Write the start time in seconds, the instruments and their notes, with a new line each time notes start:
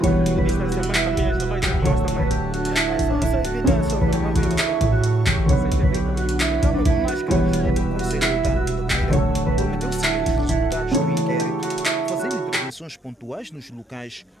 Already playing: ambient pad B4 F#5
0.01 808-style bass E1, grand piano E3 G3 B3, clean electric guitar C#5, ambient pad E5 E6, kick, closed hi-hat
0.05 grand piano F#4 B4
0.26 closed hi-hat
0.38 808-style bass E1, clean electric guitar B4, kick
0.49 clean electric guitar G4, closed hi-hat
0.72 clean electric guitar F#4, closed hi-hat
0.83 closed hi-hat
0.94 clean electric guitar E4, clap, closed hi-hat
1.17 808-style bass E1, kick, closed hi-hat
1.29 clean electric guitar F#4
1.40 closed hi-hat
1.63 808-style bass E1, clean electric guitar G4, kick, clap, closed hi-hat
1.74 kick
1.82 808-style bass D1, grand piano D3 F#3 A3, ambient pad D4 A4 A5, clean electric guitar C#5, kick, closed hi-hat
1.87 grand piano F#4 A4
2.08 808-style bass D1, closed hi-hat
2.19 808-style bass D1, clean electric guitar B4, kick
2.31 clean electric guitar G4, closed hi-hat
2.54 clean electric guitar F#4, closed hi-hat
2.65 closed hi-hat
2.76 clean electric guitar E4, clap, closed hi-hat
2.99 808-style bass D1, kick, closed hi-hat
3.10 clean electric guitar D4
3.22 808-style bass D1, clean electric guitar E4, kick, closed hi-hat
3.45 clean electric guitar F#4, closed hi-hat
3.64 808-style bass A1, grand piano C#3 E3 A3, clean electric guitar C#5, ambient pad C#5 E5 C#6, kick, closed hi-hat
3.69 grand piano E4 A4
3.90 closed hi-hat
4.01 808-style bass A1, clean electric guitar B4, kick
4.13 clean electric guitar G4, closed hi-hat
4.36 808-style bass A1, clean electric guitar F#4, kick, closed hi-hat
4.43 closed hi-hat
4.51 closed hi-hat
4.58 clean electric guitar E4, clap, closed hi-hat
4.81 808-style bass A2, kick, closed hi-hat
4.92 clean electric guitar F#4
5.04 closed hi-hat
5.26 808-style bass A1, clean electric guitar G4, kick, clap, closed hi-hat
5.38 kick
5.46 808-style bass B1, grand piano D3 F#3 B3, ambient pad D4 B4 F#5, clean electric guitar C#5, kick, closed hi-hat
5.51 grand piano F#4 B4
5.72 808-style bass B1, closed hi-hat
5.83 808-style bass B1, clean electric guitar B4, kick
5.94 clean electric guitar G4, closed hi-hat
6.17 clean electric guitar F#4, closed hi-hat
6.29 closed hi-hat
6.40 clean electric guitar E4, clap, closed hi-hat
6.63 808-style bass B1, kick, closed hi-hat
6.74 clean electric guitar D4
6.85 808-style bass B1, clean electric guitar E4, kick, closed hi-hat
7.08 clean electric guitar F#4, closed hi-hat
7.28 808-style bass E1, grand piano E3 G3 B3, clean electric guitar C#5, ambient pad E5 E6, kick, closed hi-hat
7.33 grand piano F#4 B4
7.53 closed hi-hat
7.65 808-style bass E1, clean electric guitar B4, kick
7.76 clean electric guitar G4, closed hi-hat
7.99 clean electric guitar F#4, closed hi-hat
8.11 closed hi-hat
8.22 clean electric guitar E4, clap, closed hi-hat
8.45 808-style bass E1, kick, closed hi-hat
8.56 clean electric guitar F#4
8.67 closed hi-hat
8.90 808-style bass E1, clean electric guitar G4, kick, clap, closed hi-hat
9.01 kick
9.10 808-style bass D1, grand piano D3 F#3 A3, ambient pad D4 A4 A5, clean electric guitar C#5, kick, closed hi-hat
9.14 grand piano F#4 A4
9.35 808-style bass D1, closed hi-hat
9.46 808-style bass D1, clean electric guitar B4, kick
9.58 clean electric guitar G4, closed hi-hat
9.81 clean electric guitar F#4, closed hi-hat
9.92 closed hi-hat
10.03 clean electric guitar E4, clap, closed hi-hat
10.26 808-style bass D1, kick, closed hi-hat
10.37 clean electric guitar D4
10.49 808-style bass D1, clean electric guitar E4, kick, closed hi-hat
10.72 clean electric guitar F#4, closed hi-hat
10.91 grand piano C#3 E3 A3, clean electric guitar C#5, ambient pad C#5 E5 C#6, closed hi-hat
10.96 grand piano E4 A4
11.17 closed hi-hat
11.29 clean electric guitar B4
11.40 clean electric guitar G4, closed hi-hat
11.63 clean electric guitar F#4, closed hi-hat
11.70 closed hi-hat
11.78 closed hi-hat
11.85 clean electric guitar E4, clap, closed hi-hat
12.08 closed hi-hat
12.19 clean electric guitar F#4
12.31 closed hi-hat
12.54 clean electric guitar G4, clap, closed hi-hat